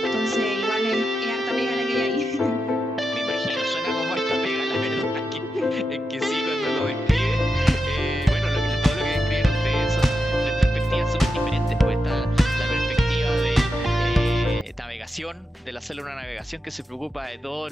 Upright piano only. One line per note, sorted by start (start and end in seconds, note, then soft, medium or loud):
0.00 0.03 C4 medium
0.00 0.26 C4 medium
0.00 0.03 F4 medium
0.00 0.26 F4 medium
0.00 0.32 G4 medium
0.00 0.03 A4 medium
0.00 0.27 A4 medium
0.32 0.79 C4 medium
0.32 0.79 F4 medium
0.32 0.79 G4 medium
0.91 1.38 C4 medium
0.91 1.38 F4 soft
0.91 1.38 G4 medium
1.50 1.85 C4 medium
1.50 1.85 F4 medium
1.50 1.85 A#4 medium
1.94 2.29 C4 medium
1.94 2.29 F4 medium
1.94 2.29 G4 medium
2.39 3.23 A2 medium
2.39 2.62 C4 medium
2.39 2.62 E4 medium
2.39 2.62 A4 medium
2.68 3.15 C4 medium
2.68 3.15 E4 medium
2.68 3.15 A4 medium
3.27 3.74 C4 soft
3.27 3.74 E4 soft
3.27 3.74 A4 medium
3.87 4.21 C4 medium
3.87 4.21 E4 medium
3.87 4.22 A4 medium
4.30 4.65 C4 medium
4.30 4.65 E4 medium
4.30 4.65 A4 medium
4.73 5.58 A2 medium
4.73 4.97 C4 medium
4.73 4.97 E4 medium
4.73 4.97 A4 medium
5.03 5.50 C4 medium
5.03 5.50 E4 medium
5.03 5.50 A4 medium
5.61 6.09 C4 medium
5.61 6.09 E4 medium
5.61 6.09 C5 medium
6.20 6.56 C4 medium
6.20 6.56 E4 soft
6.20 6.56 A4 medium
6.65 6.80 C4 medium
6.65 6.80 E4 medium
6.65 6.80 A4 medium
6.80 7.64 A2 medium
6.80 7.27 D4 medium
6.80 7.27 F4 medium
6.80 7.27 C5 medium
7.38 7.86 D4 medium
7.38 7.86 F4 medium
7.38 7.86 C5 medium
7.97 8.44 D4 medium
7.97 8.45 F4 medium
7.97 8.45 G4 medium
8.56 8.92 D4 medium
8.56 8.92 F4 medium
8.56 8.92 A4 medium
9.00 9.36 D4 medium
9.00 9.36 F4 medium
9.00 9.36 A4 medium
9.15 10.00 A2 medium
9.44 9.68 D4 medium
9.44 9.68 F4 medium
9.44 9.68 C5 medium
9.73 10.21 D4 medium
9.73 10.21 F4 medium
9.73 10.21 A4 medium
10.32 10.80 D4 medium
10.32 10.80 F4 medium
10.32 10.80 C5 medium
10.91 11.27 D4 medium
10.91 11.27 F4 medium
10.91 11.27 C5 medium
11.21 11.49 A5 medium
11.36 11.71 D4 medium
11.36 11.71 F4 medium
11.36 11.72 C5 medium
11.51 11.79 F5 medium
11.80 12.65 A#3 medium
11.80 12.04 D4 medium
11.80 12.04 A#4 medium
11.80 12.04 C5 medium
12.10 12.57 D4 medium
12.10 12.57 A#4 medium
12.10 12.57 D5 medium
12.69 13.16 D4 medium
12.69 13.16 A#4 soft
12.69 13.16 C5 medium
13.27 13.63 D4 medium
13.27 13.63 A#4 soft
13.27 13.63 D5 medium
13.71 14.07 D4 medium
13.71 14.07 A#4 medium
13.71 14.07 D5 medium
14.15 14.61 A#2 medium
14.15 14.39 D4 medium
14.15 14.39 A#4 medium
14.15 14.39 D5 medium
14.44 14.61 D4 medium
14.44 14.61 A#4 medium
14.44 14.61 C5 medium